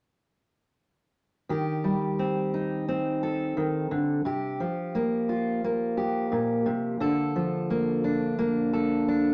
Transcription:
steel-string acoustic guitar
1.49 D#3 G4
1.84 G3
2.19 C4
2.54 D#4
2.88 C4
3.23 A4
3.57 D#3
3.91 D3
4.25 C3 G4
4.60 F3
4.95 A#3
5.29 F4
5.64 A#3
5.97 G4
6.32 A#2
6.66 C3
7.00 D3 A4
7.36 F3
7.70 A#3
8.04 D4
8.39 A#3
8.73 A4
9.08 D4

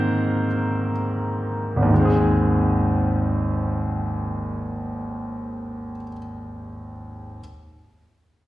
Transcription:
grand piano
Already playing: G#2 D#3 A#3 C4 A#4 C5
1.76 G#1
1.82 D#2
1.88 D#3
1.94 G#3
2.00 C4
2.05 G#4

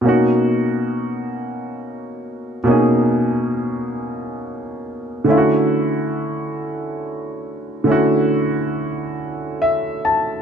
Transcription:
grand piano
0.01 B2 A#3
0.06 C#4 D#4 F#4
2.64 B2 A#3 C#4
2.69 D#4 G#4
5.24 D3 A3 C#4
5.30 E4 F4
5.38 F#4
7.84 D3 A3 C#4
7.90 E4 F#4
9.62 E5
10.05 A5

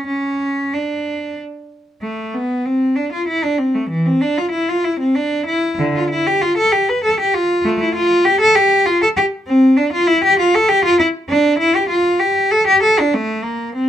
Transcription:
cello
0.07 C#4
0.74 D4
2.02 A3
2.34 B3
2.66 C4
2.96 D4
3.12 F4
3.28 E4
3.44 D4
3.58 C4
3.75 A3
3.90 E3
4.06 C4
4.21 D4
4.38 F4
4.51 E4
4.69 F4
4.84 E4
5.00 C4
5.15 D4
5.46 E4
5.78 D3
5.96 F4
6.10 E4
6.27 G4
6.42 F4
6.58 A4
6.72 G4
6.89 B4
7.04 A4
7.20 G4
7.34 F4
7.65 A3
7.80 E4
7.95 F4
8.25 G4
8.41 A4
8.55 G4
8.86 F4
9.02 A4
9.17 G4
9.47 C4
9.77 D4
9.93 F4
10.07 E4
10.24 G4
10.39 F4
10.55 A4
10.69 G4
10.85 F4
10.99 E4
11.29 D4
11.59 E4
11.75 G4
11.89 F4
12.20 G4
12.51 A4
12.67 G4
12.83 A4
12.99 D4
13.14 A3
13.44 A#3
13.75 C4

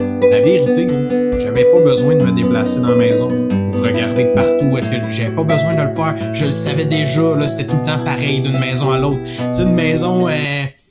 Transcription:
nylon-string guitar
Already playing: G2 B3
0.00 D4
0.22 B4
0.43 D4
0.66 B3
0.88 D3
1.10 B3
1.32 D4
1.55 B4
1.76 D4
1.98 B3
2.20 F#2
2.43 B3
2.65 D#4
2.87 B4
3.10 D#4
3.29 B3
3.50 G2
3.73 B3
3.94 E4
4.16 B4
4.39 E4
4.60 B3
4.82 A2
5.03 E4
5.27 F#4
5.50 E5
5.72 F#4
5.96 E4
6.20 A2
6.42 E3
6.66 F#4
6.92 E5
7.16 F#4
7.43 E4
7.68 B2
7.98 E4
8.25 G4
8.54 E5
8.83 G4
9.11 E4
9.38 B2
9.66 D#4
9.94 F#4
10.20 D#5

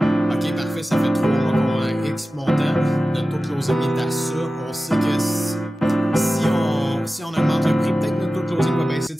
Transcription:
upright piano
0.01 A2 F3 C4 D4
0.91 A2 F3 C4 D4
1.23 A2 E3 G3 C4
1.53 A2 E3 G3 C4
2.47 A2 D3 F3 C4
2.74 A2 D3 F3 C4
3.69 C3 E3 B3
4.90 A2 F3 C4 D4
5.81 A2 F3 C4 D4
6.13 A2 E3 G3 C4
6.43 A2 E3 G3 C4
7.36 A2 D3 F3 C4
7.64 A2 D3 F3 C4
8.58 C3 E3 B3

